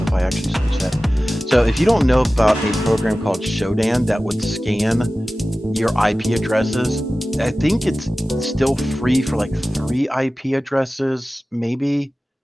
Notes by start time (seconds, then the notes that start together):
Already playing: A3 C4 D4 F#4 A4
0.07 kick, closed hi-hat, high conga, maracas
0.20 closed hi-hat, maracas
0.31 A1, open hi-hat, maracas
0.44 A1, closed hi-hat, maracas
0.55 A3 C4 D4 F#4 B4, kick, clap, closed hi-hat
0.68 closed hi-hat, maracas
0.80 A1, open hi-hat, maracas
0.92 A1, closed hi-hat, low conga, maracas
1.03 D2 A3 C4 D4 F#4 A4, kick, closed hi-hat, maracas
1.17 closed hi-hat, maracas
1.28 A1, open hi-hat, maracas
1.40 muted fingered electric bass stroke, closed hi-hat, maracas
1.52 D2, kick, clap, closed hi-hat
1.65 closed hi-hat, maracas
1.77 A1, open hi-hat, maracas
1.89 A1, closed hi-hat, maracas
2.00 kick, closed hi-hat, high conga, maracas
2.13 clap, closed hi-hat, low conga, maracas
2.25 A1, kick, open hi-hat, maracas
2.37 A1 A3 C4 D4 F#4 A4, closed hi-hat, maracas
2.49 D2, clap, closed hi-hat
2.62 closed hi-hat, high conga, maracas
2.73 A1 A3 C4 D4 F#4 A4, open hi-hat, maracas
2.86 A1, open hi-hat, low conga, maracas
2.97 A1 A3 C4 E4, closed hi-hat, shaker
3.10 shaker
3.22 A2
3.34 closed hi-hat, shaker
3.46 A1, closed hi-hat, shaker
3.59 shaker
3.70 A2
3.83 A2, closed hi-hat, shaker
3.94 A1, closed hi-hat, shaker
4.07 shaker
4.18 A2
4.31 A2, closed hi-hat, shaker
4.42 A1 A3 C4 E4 G4 B4, closed hi-hat, shaker
4.56 shaker
4.67 A2
4.79 A2, closed hi-hat, shaker
4.90 A1 A3 C4 E4 G4 A4, closed hi-hat, shaker
5.04 shaker
5.15 A2
5.28 muted fingered electric bass stroke, closed hi-hat, shaker
5.40 A1, closed hi-hat, shaker
5.52 shaker
5.64 A2
5.76 A2, closed hi-hat, shaker
5.88 A1, closed hi-hat, shaker
6.01 shaker
6.12 A2
6.24 A2 A3 C4 E4 G4 A4, closed hi-hat, shaker
6.36 A1, closed hi-hat, shaker
6.49 shaker
6.60 A2 A3 C4 E4 G4 A4
6.73 A2, closed hi-hat, shaker
6.84 D2 A3 C4 D4 F#4 A4, closed hi-hat, shaker
6.97 shaker
7.09 A1
7.21 closed hi-hat, shaker
7.33 D2, closed hi-hat, shaker
7.46 shaker
7.58 A1
7.70 A1, closed hi-hat, shaker
7.81 D2, closed hi-hat, shaker
7.94 shaker
8.06 A1
8.18 A1, closed hi-hat, shaker
8.29 D2 A3 C4 D4 F#4 B4, closed hi-hat, shaker
8.43 shaker
8.54 A1
8.67 A1, closed hi-hat, shaker
8.77 D2 A3 C4 D4 F#4 A4, closed hi-hat, shaker
8.91 shaker
9.03 A1
9.15 muted fingered electric bass stroke, closed hi-hat, shaker
9.27 D2, closed hi-hat, shaker
9.39 shaker
9.51 A1
9.63 A1, closed hi-hat, shaker
9.75 D2, closed hi-hat, shaker
9.88 shaker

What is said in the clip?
if I actually switch that. So if you don't know about a program called Shodan that would scan your IP addresses, I think it's still free for like three IP addresses, maybe,